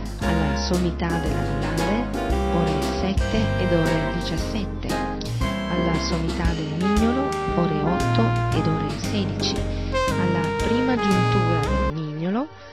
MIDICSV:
0, 0, Header, 1, 8, 480
1, 0, Start_track
1, 0, Key_signature, -4, "minor"
1, 0, Tempo, 519031
1, 196, Time_signature, 4, 2, 24, 8
1, 11005, End_track
2, 0, Start_track
2, 0, Title_t, "Trumpet section"
2, 0, Program_c, 0, 61
2, 1641, Note_on_c, 0, 80, 90
2, 1642, Note_on_c, 0, 65, 80
2, 1643, Note_on_c, 0, 71, 73
2, 1644, Note_on_c, 0, 73, 76
2, 1863, Note_off_c, 0, 80, 0
2, 1864, Note_off_c, 0, 65, 0
2, 1865, Note_off_c, 0, 71, 0
2, 1865, Note_off_c, 0, 73, 0
2, 3562, Note_on_c, 0, 64, 75
2, 3563, Note_on_c, 0, 73, 68
2, 3564, Note_on_c, 0, 72, 71
2, 3564, Note_on_c, 0, 82, 90
2, 3784, Note_off_c, 0, 64, 0
2, 3785, Note_off_c, 0, 73, 0
2, 3785, Note_off_c, 0, 82, 0
2, 3786, Note_off_c, 0, 72, 0
2, 4523, Note_on_c, 0, 65, 82
2, 4523, Note_on_c, 0, 72, 77
2, 4523, Note_on_c, 0, 75, 74
2, 4524, Note_on_c, 0, 80, 93
2, 4745, Note_off_c, 0, 65, 0
2, 4745, Note_off_c, 0, 72, 0
2, 4745, Note_off_c, 0, 75, 0
2, 4746, Note_off_c, 0, 80, 0
2, 4997, Note_on_c, 0, 64, 86
2, 4999, Note_on_c, 0, 73, 72
2, 5000, Note_on_c, 0, 72, 81
2, 5000, Note_on_c, 0, 84, 95
2, 5743, Note_off_c, 0, 64, 0
2, 5744, Note_off_c, 0, 72, 0
2, 5744, Note_off_c, 0, 73, 0
2, 5744, Note_off_c, 0, 84, 0
2, 11005, End_track
3, 0, Start_track
3, 0, Title_t, "Trumpet"
3, 0, Program_c, 1, 56
3, 6315, Note_on_c, 1, 68, 87
3, 6470, Note_on_c, 1, 67, 78
3, 6483, Note_off_c, 1, 68, 0
3, 7266, Note_off_c, 1, 67, 0
3, 7271, Note_on_c, 1, 65, 90
3, 7918, Note_on_c, 1, 68, 74
3, 7932, Note_off_c, 1, 65, 0
3, 8230, Note_off_c, 1, 68, 0
3, 9189, Note_on_c, 1, 72, 102
3, 9359, Note_on_c, 1, 70, 83
3, 9373, Note_off_c, 1, 72, 0
3, 10142, Note_off_c, 1, 70, 0
3, 10148, Note_on_c, 1, 68, 97
3, 10795, Note_on_c, 1, 72, 80
3, 10809, Note_off_c, 1, 68, 0
3, 11005, Note_off_c, 1, 72, 0
3, 11005, End_track
4, 0, Start_track
4, 0, Title_t, "Grand piano"
4, 0, Program_c, 2, 0
4, 1000, Note_on_c, 2, 59, 54
4, 1007, Note_on_c, 2, 61, 50
4, 1011, Note_on_c, 2, 63, 51
4, 1011, Note_on_c, 2, 65, 53
4, 1015, Note_on_c, 2, 68, 62
4, 1604, Note_off_c, 2, 59, 0
4, 1607, Note_off_c, 2, 61, 0
4, 1609, Note_off_c, 2, 63, 0
4, 1609, Note_off_c, 2, 65, 0
4, 1611, Note_off_c, 2, 68, 0
4, 1969, Note_on_c, 2, 61, 57
4, 1970, Note_on_c, 2, 58, 59
4, 1970, Note_on_c, 2, 60, 52
4, 1975, Note_on_c, 2, 64, 55
4, 1975, Note_on_c, 2, 67, 67
4, 2103, Note_off_c, 2, 58, 0
4, 2103, Note_off_c, 2, 60, 0
4, 2103, Note_off_c, 2, 61, 0
4, 2106, Note_off_c, 2, 64, 0
4, 2106, Note_off_c, 2, 67, 0
4, 3552, Note_on_c, 2, 58, 55
4, 3555, Note_on_c, 2, 60, 47
4, 3558, Note_on_c, 2, 61, 51
4, 3559, Note_on_c, 2, 64, 48
4, 3563, Note_on_c, 2, 67, 62
4, 4035, Note_off_c, 2, 58, 0
4, 4037, Note_off_c, 2, 60, 0
4, 4039, Note_off_c, 2, 61, 0
4, 4039, Note_off_c, 2, 64, 0
4, 4041, Note_off_c, 2, 67, 0
4, 5325, Note_on_c, 2, 58, 58
4, 5327, Note_on_c, 2, 60, 52
4, 5328, Note_on_c, 2, 61, 59
4, 5330, Note_on_c, 2, 64, 55
4, 5333, Note_on_c, 2, 67, 67
4, 5461, Note_off_c, 2, 58, 0
4, 5463, Note_off_c, 2, 60, 0
4, 5463, Note_off_c, 2, 61, 0
4, 5464, Note_off_c, 2, 64, 0
4, 5466, Note_off_c, 2, 67, 0
4, 7245, Note_on_c, 2, 56, 70
4, 7251, Note_on_c, 2, 60, 66
4, 7252, Note_on_c, 2, 65, 62
4, 7253, Note_on_c, 2, 63, 65
4, 7256, Note_on_c, 2, 67, 75
4, 7382, Note_off_c, 2, 56, 0
4, 7385, Note_off_c, 2, 60, 0
4, 7385, Note_off_c, 2, 63, 0
4, 7385, Note_off_c, 2, 65, 0
4, 7387, Note_off_c, 2, 67, 0
4, 8686, Note_on_c, 2, 56, 59
4, 8688, Note_on_c, 2, 60, 60
4, 8694, Note_on_c, 2, 63, 52
4, 8697, Note_on_c, 2, 65, 57
4, 8698, Note_on_c, 2, 67, 66
4, 8822, Note_off_c, 2, 56, 0
4, 8823, Note_off_c, 2, 60, 0
4, 8826, Note_off_c, 2, 63, 0
4, 8827, Note_off_c, 2, 65, 0
4, 8828, Note_off_c, 2, 67, 0
4, 11005, End_track
5, 0, Start_track
5, 0, Title_t, "Saxophone section"
5, 0, Program_c, 3, 65
5, 199, Note_on_c, 3, 70, 98
5, 202, Note_on_c, 3, 56, 88
5, 203, Note_on_c, 3, 65, 93
5, 204, Note_on_c, 3, 61, 92
5, 645, Note_off_c, 3, 70, 0
5, 646, Note_off_c, 3, 56, 0
5, 647, Note_off_c, 3, 61, 0
5, 647, Note_off_c, 3, 65, 0
5, 1022, Note_on_c, 3, 68, 81
5, 1023, Note_on_c, 3, 61, 66
5, 1025, Note_on_c, 3, 59, 72
5, 1026, Note_on_c, 3, 53, 68
5, 1154, Note_off_c, 3, 68, 0
5, 1155, Note_off_c, 3, 61, 0
5, 1156, Note_off_c, 3, 53, 0
5, 1156, Note_off_c, 3, 59, 0
5, 1178, Note_on_c, 3, 56, 75
5, 1178, Note_on_c, 3, 59, 68
5, 1179, Note_on_c, 3, 61, 69
5, 1181, Note_on_c, 3, 65, 78
5, 1495, Note_off_c, 3, 59, 0
5, 1499, Note_off_c, 3, 56, 0
5, 1499, Note_off_c, 3, 61, 0
5, 1500, Note_off_c, 3, 65, 0
5, 1506, Note_on_c, 3, 59, 74
5, 1509, Note_on_c, 3, 63, 84
5, 1512, Note_on_c, 3, 61, 75
5, 1513, Note_on_c, 3, 56, 70
5, 1945, Note_off_c, 3, 59, 0
5, 1946, Note_off_c, 3, 63, 0
5, 1948, Note_off_c, 3, 56, 0
5, 1948, Note_off_c, 3, 61, 0
5, 1982, Note_on_c, 3, 61, 76
5, 1983, Note_on_c, 3, 56, 78
5, 1983, Note_on_c, 3, 59, 79
5, 1984, Note_on_c, 3, 65, 96
5, 2114, Note_off_c, 3, 61, 0
5, 2115, Note_off_c, 3, 56, 0
5, 2115, Note_off_c, 3, 59, 0
5, 2115, Note_off_c, 3, 65, 0
5, 2135, Note_on_c, 3, 52, 86
5, 2135, Note_on_c, 3, 67, 98
5, 2139, Note_on_c, 3, 61, 86
5, 2140, Note_on_c, 3, 58, 91
5, 2901, Note_off_c, 3, 52, 0
5, 2901, Note_off_c, 3, 67, 0
5, 2903, Note_off_c, 3, 58, 0
5, 2903, Note_off_c, 3, 61, 0
5, 2951, Note_on_c, 3, 64, 88
5, 2951, Note_on_c, 3, 67, 87
5, 2956, Note_on_c, 3, 58, 85
5, 2957, Note_on_c, 3, 72, 101
5, 4049, Note_off_c, 3, 64, 0
5, 4381, Note_off_c, 3, 67, 0
5, 4383, Note_off_c, 3, 58, 0
5, 4384, Note_off_c, 3, 72, 0
5, 11005, End_track
6, 0, Start_track
6, 0, Title_t, "Hollow-body jazz guitar"
6, 0, Program_c, 4, 26
6, 195, Note_on_c, 4, 49, 46
6, 206, Note_on_c, 4, 56, 45
6, 218, Note_on_c, 4, 59, 44
6, 226, Note_on_c, 4, 65, 50
6, 542, Note_off_c, 4, 49, 0
6, 548, Note_off_c, 4, 56, 0
6, 553, Note_off_c, 4, 59, 0
6, 557, Note_off_c, 4, 65, 0
6, 674, Note_on_c, 4, 49, 62
6, 682, Note_on_c, 4, 56, 67
6, 688, Note_on_c, 4, 59, 62
6, 694, Note_on_c, 4, 65, 68
6, 1022, Note_off_c, 4, 49, 0
6, 1026, Note_off_c, 4, 56, 0
6, 1029, Note_off_c, 4, 59, 0
6, 1032, Note_off_c, 4, 65, 0
6, 1154, Note_on_c, 4, 49, 43
6, 1162, Note_on_c, 4, 56, 46
6, 1172, Note_on_c, 4, 59, 47
6, 1185, Note_on_c, 4, 65, 46
6, 1502, Note_off_c, 4, 49, 0
6, 1506, Note_off_c, 4, 56, 0
6, 1511, Note_off_c, 4, 59, 0
6, 1517, Note_off_c, 4, 65, 0
6, 1637, Note_on_c, 4, 49, 55
6, 1648, Note_on_c, 4, 56, 62
6, 1653, Note_on_c, 4, 59, 63
6, 1657, Note_on_c, 4, 65, 57
6, 1983, Note_off_c, 4, 49, 0
6, 1989, Note_off_c, 4, 56, 0
6, 1991, Note_off_c, 4, 59, 0
6, 1993, Note_off_c, 4, 65, 0
6, 2119, Note_on_c, 4, 48, 43
6, 2129, Note_on_c, 4, 52, 46
6, 2139, Note_on_c, 4, 58, 51
6, 2151, Note_on_c, 4, 61, 51
6, 2465, Note_off_c, 4, 48, 0
6, 2470, Note_off_c, 4, 52, 0
6, 2474, Note_off_c, 4, 58, 0
6, 2480, Note_off_c, 4, 61, 0
6, 2599, Note_on_c, 4, 48, 62
6, 2606, Note_on_c, 4, 52, 61
6, 2614, Note_on_c, 4, 58, 63
6, 2620, Note_on_c, 4, 61, 72
6, 2945, Note_off_c, 4, 48, 0
6, 2948, Note_off_c, 4, 52, 0
6, 2952, Note_off_c, 4, 58, 0
6, 2955, Note_off_c, 4, 61, 0
6, 3080, Note_on_c, 4, 48, 47
6, 3091, Note_on_c, 4, 52, 43
6, 3102, Note_on_c, 4, 58, 48
6, 3113, Note_on_c, 4, 61, 46
6, 3425, Note_off_c, 4, 48, 0
6, 3431, Note_off_c, 4, 52, 0
6, 3436, Note_off_c, 4, 58, 0
6, 3442, Note_off_c, 4, 61, 0
6, 3562, Note_on_c, 4, 48, 61
6, 3568, Note_on_c, 4, 52, 63
6, 3577, Note_on_c, 4, 58, 69
6, 3584, Note_on_c, 4, 61, 67
6, 3907, Note_off_c, 4, 48, 0
6, 3909, Note_off_c, 4, 52, 0
6, 3914, Note_off_c, 4, 58, 0
6, 3917, Note_off_c, 4, 61, 0
6, 4040, Note_on_c, 4, 41, 54
6, 4053, Note_on_c, 4, 51, 51
6, 4062, Note_on_c, 4, 56, 53
6, 4069, Note_on_c, 4, 60, 60
6, 4385, Note_off_c, 4, 41, 0
6, 4392, Note_off_c, 4, 51, 0
6, 4396, Note_off_c, 4, 56, 0
6, 4400, Note_off_c, 4, 60, 0
6, 4521, Note_on_c, 4, 41, 60
6, 4528, Note_on_c, 4, 51, 78
6, 4535, Note_on_c, 4, 56, 70
6, 4541, Note_on_c, 4, 60, 74
6, 4866, Note_off_c, 4, 41, 0
6, 4870, Note_off_c, 4, 51, 0
6, 4873, Note_off_c, 4, 56, 0
6, 4876, Note_off_c, 4, 60, 0
6, 5002, Note_on_c, 4, 48, 53
6, 5017, Note_on_c, 4, 52, 50
6, 5025, Note_on_c, 4, 58, 50
6, 5037, Note_on_c, 4, 61, 51
6, 5346, Note_off_c, 4, 48, 0
6, 5354, Note_off_c, 4, 52, 0
6, 5358, Note_off_c, 4, 58, 0
6, 5364, Note_off_c, 4, 61, 0
6, 5487, Note_on_c, 4, 48, 62
6, 5493, Note_on_c, 4, 52, 63
6, 5498, Note_on_c, 4, 58, 64
6, 5504, Note_on_c, 4, 61, 67
6, 5829, Note_off_c, 4, 48, 0
6, 5832, Note_off_c, 4, 52, 0
6, 5835, Note_off_c, 4, 58, 0
6, 5838, Note_off_c, 4, 61, 0
6, 5964, Note_on_c, 4, 41, 50
6, 5975, Note_on_c, 4, 51, 55
6, 5985, Note_on_c, 4, 56, 57
6, 5992, Note_on_c, 4, 60, 58
6, 6307, Note_off_c, 4, 41, 0
6, 6313, Note_off_c, 4, 51, 0
6, 6318, Note_off_c, 4, 56, 0
6, 6322, Note_off_c, 4, 60, 0
6, 6436, Note_on_c, 4, 41, 58
6, 6444, Note_on_c, 4, 51, 59
6, 6452, Note_on_c, 4, 56, 60
6, 6458, Note_on_c, 4, 60, 61
6, 6783, Note_off_c, 4, 41, 0
6, 6788, Note_off_c, 4, 51, 0
6, 6792, Note_off_c, 4, 56, 0
6, 6795, Note_off_c, 4, 60, 0
6, 6907, Note_on_c, 4, 41, 46
6, 6918, Note_on_c, 4, 51, 39
6, 6930, Note_on_c, 4, 56, 46
6, 6937, Note_on_c, 4, 60, 44
6, 7259, Note_off_c, 4, 41, 0
6, 7265, Note_off_c, 4, 51, 0
6, 7271, Note_off_c, 4, 56, 0
6, 7274, Note_off_c, 4, 60, 0
6, 7396, Note_on_c, 4, 41, 51
6, 7402, Note_on_c, 4, 51, 61
6, 7413, Note_on_c, 4, 56, 59
6, 7413, Note_on_c, 4, 60, 66
6, 7744, Note_off_c, 4, 41, 0
6, 7747, Note_off_c, 4, 51, 0
6, 7752, Note_off_c, 4, 56, 0
6, 7752, Note_off_c, 4, 60, 0
6, 7869, Note_on_c, 4, 41, 47
6, 7883, Note_on_c, 4, 51, 49
6, 7888, Note_on_c, 4, 56, 48
6, 7897, Note_on_c, 4, 60, 48
6, 8220, Note_off_c, 4, 41, 0
6, 8227, Note_off_c, 4, 51, 0
6, 8230, Note_off_c, 4, 56, 0
6, 8234, Note_off_c, 4, 60, 0
6, 8347, Note_on_c, 4, 41, 63
6, 8356, Note_on_c, 4, 51, 64
6, 8363, Note_on_c, 4, 56, 68
6, 8369, Note_on_c, 4, 60, 70
6, 8699, Note_off_c, 4, 41, 0
6, 8703, Note_off_c, 4, 51, 0
6, 8707, Note_off_c, 4, 56, 0
6, 8710, Note_off_c, 4, 60, 0
6, 8828, Note_on_c, 4, 41, 47
6, 8841, Note_on_c, 4, 51, 49
6, 8852, Note_on_c, 4, 56, 52
6, 8858, Note_on_c, 4, 60, 59
6, 9180, Note_off_c, 4, 41, 0
6, 9186, Note_off_c, 4, 51, 0
6, 9191, Note_off_c, 4, 56, 0
6, 9194, Note_off_c, 4, 60, 0
6, 9311, Note_on_c, 4, 41, 53
6, 9320, Note_on_c, 4, 51, 55
6, 9327, Note_on_c, 4, 56, 65
6, 9335, Note_on_c, 4, 60, 65
6, 9661, Note_off_c, 4, 41, 0
6, 9665, Note_off_c, 4, 51, 0
6, 9669, Note_off_c, 4, 56, 0
6, 9673, Note_off_c, 4, 60, 0
6, 9791, Note_on_c, 4, 41, 45
6, 9802, Note_on_c, 4, 51, 44
6, 9813, Note_on_c, 4, 56, 50
6, 9823, Note_on_c, 4, 60, 51
6, 10141, Note_off_c, 4, 41, 0
6, 10147, Note_off_c, 4, 51, 0
6, 10152, Note_off_c, 4, 56, 0
6, 10157, Note_off_c, 4, 60, 0
6, 10274, Note_on_c, 4, 41, 60
6, 10281, Note_on_c, 4, 51, 64
6, 10287, Note_on_c, 4, 56, 61
6, 10294, Note_on_c, 4, 60, 68
6, 10622, Note_off_c, 4, 41, 0
6, 10626, Note_off_c, 4, 51, 0
6, 10629, Note_off_c, 4, 56, 0
6, 10633, Note_off_c, 4, 60, 0
6, 10747, Note_on_c, 4, 41, 42
6, 10759, Note_on_c, 4, 51, 46
6, 10770, Note_on_c, 4, 56, 49
6, 10782, Note_on_c, 4, 60, 46
6, 11005, Note_off_c, 4, 41, 0
6, 11005, Note_off_c, 4, 51, 0
6, 11005, Note_off_c, 4, 56, 0
6, 11005, Note_off_c, 4, 60, 0
6, 11005, End_track
7, 0, Start_track
7, 0, Title_t, "Upright bass"
7, 0, Program_c, 5, 32
7, 0, Note_on_c, 5, 32, 82
7, 155, Note_off_c, 5, 32, 0
7, 197, Note_on_c, 5, 37, 81
7, 1120, Note_off_c, 5, 37, 0
7, 1158, Note_on_c, 5, 32, 83
7, 2081, Note_off_c, 5, 32, 0
7, 2120, Note_on_c, 5, 36, 87
7, 2722, Note_off_c, 5, 36, 0
7, 2757, Note_on_c, 5, 40, 65
7, 2906, Note_off_c, 5, 40, 0
7, 2922, Note_on_c, 5, 43, 70
7, 3069, Note_off_c, 5, 43, 0
7, 3073, Note_on_c, 5, 31, 89
7, 3999, Note_off_c, 5, 31, 0
7, 4040, Note_on_c, 5, 29, 82
7, 4814, Note_off_c, 5, 29, 0
7, 4846, Note_on_c, 5, 34, 73
7, 4986, Note_off_c, 5, 34, 0
7, 5000, Note_on_c, 5, 36, 82
7, 5923, Note_off_c, 5, 36, 0
7, 5959, Note_on_c, 5, 41, 74
7, 6425, Note_off_c, 5, 41, 0
7, 6439, Note_on_c, 5, 39, 92
7, 6905, Note_off_c, 5, 39, 0
7, 6916, Note_on_c, 5, 36, 77
7, 7383, Note_off_c, 5, 36, 0
7, 7393, Note_on_c, 5, 34, 86
7, 7862, Note_off_c, 5, 34, 0
7, 7874, Note_on_c, 5, 32, 85
7, 8342, Note_off_c, 5, 32, 0
7, 8355, Note_on_c, 5, 31, 85
7, 8823, Note_off_c, 5, 31, 0
7, 8834, Note_on_c, 5, 29, 84
7, 9302, Note_off_c, 5, 29, 0
7, 9316, Note_on_c, 5, 31, 89
7, 9783, Note_off_c, 5, 31, 0
7, 9797, Note_on_c, 5, 32, 81
7, 10263, Note_off_c, 5, 32, 0
7, 10273, Note_on_c, 5, 34, 89
7, 10741, Note_off_c, 5, 34, 0
7, 10756, Note_on_c, 5, 36, 83
7, 11005, Note_off_c, 5, 36, 0
7, 11005, End_track
8, 0, Start_track
8, 0, Title_t, "Drums"
8, 49, Note_on_c, 9, 46, 39
8, 142, Note_off_c, 9, 46, 0
8, 200, Note_on_c, 9, 36, 34
8, 202, Note_on_c, 9, 46, 48
8, 292, Note_off_c, 9, 36, 0
8, 294, Note_off_c, 9, 46, 0
8, 678, Note_on_c, 9, 42, 58
8, 679, Note_on_c, 9, 38, 66
8, 770, Note_off_c, 9, 42, 0
8, 771, Note_off_c, 9, 38, 0
8, 1012, Note_on_c, 9, 46, 41
8, 1105, Note_off_c, 9, 46, 0
8, 1161, Note_on_c, 9, 36, 31
8, 1162, Note_on_c, 9, 46, 47
8, 1253, Note_off_c, 9, 36, 0
8, 1254, Note_off_c, 9, 46, 0
8, 1323, Note_on_c, 9, 38, 26
8, 1415, Note_off_c, 9, 38, 0
8, 1485, Note_on_c, 9, 38, 44
8, 1577, Note_off_c, 9, 38, 0
8, 1640, Note_on_c, 9, 42, 59
8, 1641, Note_on_c, 9, 38, 69
8, 1732, Note_off_c, 9, 42, 0
8, 1733, Note_off_c, 9, 38, 0
8, 1974, Note_on_c, 9, 46, 40
8, 2066, Note_off_c, 9, 46, 0
8, 2123, Note_on_c, 9, 36, 36
8, 2126, Note_on_c, 9, 46, 47
8, 2216, Note_off_c, 9, 36, 0
8, 2219, Note_off_c, 9, 46, 0
8, 2456, Note_on_c, 9, 38, 56
8, 2548, Note_off_c, 9, 38, 0
8, 2605, Note_on_c, 9, 42, 57
8, 2606, Note_on_c, 9, 38, 69
8, 2698, Note_off_c, 9, 42, 0
8, 2699, Note_off_c, 9, 38, 0
8, 2935, Note_on_c, 9, 36, 80
8, 2936, Note_on_c, 9, 49, 73
8, 3027, Note_off_c, 9, 36, 0
8, 3028, Note_off_c, 9, 49, 0
8, 3565, Note_on_c, 9, 42, 53
8, 3566, Note_on_c, 9, 38, 70
8, 3657, Note_off_c, 9, 42, 0
8, 3658, Note_off_c, 9, 38, 0
8, 3893, Note_on_c, 9, 46, 39
8, 3985, Note_off_c, 9, 46, 0
8, 4044, Note_on_c, 9, 36, 36
8, 4044, Note_on_c, 9, 46, 48
8, 4136, Note_off_c, 9, 36, 0
8, 4136, Note_off_c, 9, 46, 0
8, 4524, Note_on_c, 9, 42, 53
8, 4525, Note_on_c, 9, 38, 67
8, 4616, Note_off_c, 9, 42, 0
8, 4617, Note_off_c, 9, 38, 0
8, 4857, Note_on_c, 9, 46, 41
8, 4949, Note_off_c, 9, 46, 0
8, 5004, Note_on_c, 9, 36, 32
8, 5004, Note_on_c, 9, 46, 45
8, 5096, Note_off_c, 9, 36, 0
8, 5096, Note_off_c, 9, 46, 0
8, 5484, Note_on_c, 9, 38, 51
8, 5576, Note_off_c, 9, 38, 0
8, 5645, Note_on_c, 9, 38, 59
8, 5738, Note_off_c, 9, 38, 0
8, 5805, Note_on_c, 9, 38, 84
8, 5897, Note_off_c, 9, 38, 0
8, 5962, Note_on_c, 9, 36, 71
8, 5962, Note_on_c, 9, 49, 74
8, 6054, Note_off_c, 9, 36, 0
8, 6055, Note_off_c, 9, 49, 0
8, 6292, Note_on_c, 9, 51, 48
8, 6385, Note_off_c, 9, 51, 0
8, 6440, Note_on_c, 9, 36, 20
8, 6440, Note_on_c, 9, 44, 64
8, 6440, Note_on_c, 9, 51, 65
8, 6532, Note_off_c, 9, 36, 0
8, 6532, Note_off_c, 9, 44, 0
8, 6532, Note_off_c, 9, 51, 0
8, 6771, Note_on_c, 9, 51, 66
8, 6864, Note_off_c, 9, 51, 0
8, 6920, Note_on_c, 9, 36, 25
8, 7012, Note_off_c, 9, 36, 0
8, 7397, Note_on_c, 9, 44, 55
8, 7397, Note_on_c, 9, 51, 71
8, 7398, Note_on_c, 9, 36, 26
8, 7489, Note_off_c, 9, 44, 0
8, 7489, Note_off_c, 9, 51, 0
8, 7490, Note_off_c, 9, 36, 0
8, 7728, Note_on_c, 9, 51, 42
8, 7821, Note_off_c, 9, 51, 0
8, 7878, Note_on_c, 9, 36, 18
8, 7878, Note_on_c, 9, 51, 63
8, 7970, Note_off_c, 9, 36, 0
8, 7970, Note_off_c, 9, 51, 0
8, 8212, Note_on_c, 9, 38, 52
8, 8304, Note_off_c, 9, 38, 0
8, 8357, Note_on_c, 9, 44, 61
8, 8357, Note_on_c, 9, 51, 70
8, 8358, Note_on_c, 9, 36, 18
8, 8449, Note_off_c, 9, 44, 0
8, 8449, Note_off_c, 9, 51, 0
8, 8450, Note_off_c, 9, 36, 0
8, 8688, Note_on_c, 9, 51, 48
8, 8780, Note_off_c, 9, 51, 0
8, 8837, Note_on_c, 9, 36, 19
8, 8838, Note_on_c, 9, 51, 56
8, 8930, Note_off_c, 9, 36, 0
8, 8931, Note_off_c, 9, 51, 0
8, 9319, Note_on_c, 9, 36, 26
8, 9320, Note_on_c, 9, 44, 54
8, 9320, Note_on_c, 9, 51, 75
8, 9411, Note_off_c, 9, 36, 0
8, 9412, Note_off_c, 9, 44, 0
8, 9412, Note_off_c, 9, 51, 0
8, 9652, Note_on_c, 9, 51, 48
8, 9745, Note_off_c, 9, 51, 0
8, 9797, Note_on_c, 9, 51, 69
8, 9799, Note_on_c, 9, 36, 28
8, 9890, Note_off_c, 9, 51, 0
8, 9891, Note_off_c, 9, 36, 0
8, 10273, Note_on_c, 9, 44, 57
8, 10273, Note_on_c, 9, 51, 72
8, 10278, Note_on_c, 9, 36, 18
8, 10366, Note_off_c, 9, 44, 0
8, 10366, Note_off_c, 9, 51, 0
8, 10370, Note_off_c, 9, 36, 0
8, 10757, Note_on_c, 9, 51, 62
8, 10758, Note_on_c, 9, 36, 20
8, 10850, Note_off_c, 9, 36, 0
8, 10850, Note_off_c, 9, 51, 0
8, 11005, End_track
0, 0, End_of_file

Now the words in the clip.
alla sommità dell'anulare ore 7 ed ore 17, alla sommità del mignolo ore 8 ed ore 16, alla prima giuntura del mignolo